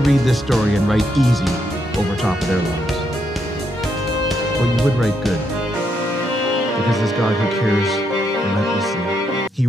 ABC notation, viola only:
X:1
M:4/4
L:1/16
Q:1/4=127
K:Abmix
V:1 name="Viola"
A4 z2 F8 G2 | A2 G4- G B3 A4- A B | c12 z2 A,2 | [K:Gphr] F,4 C4 B,2 A,4 G,2 |
G,4 G,2 B,2 B,2 G,2 G,2 G,2 |]